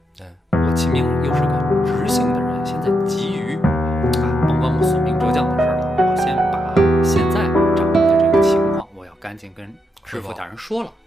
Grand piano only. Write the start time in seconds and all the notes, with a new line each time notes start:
0.53 E2
0.92 B2
1.30 D3
1.70 G3
2.08 B3
2.86 G3
3.64 D#2
4.03 B2
4.43 D#3
4.81 F#3
5.20 B3
5.59 D#5
5.98 F#3 F#5
6.19 G5
6.38 F#5
6.77 E2
7.54 G3 D4 E4
8.32 G3 D4 E4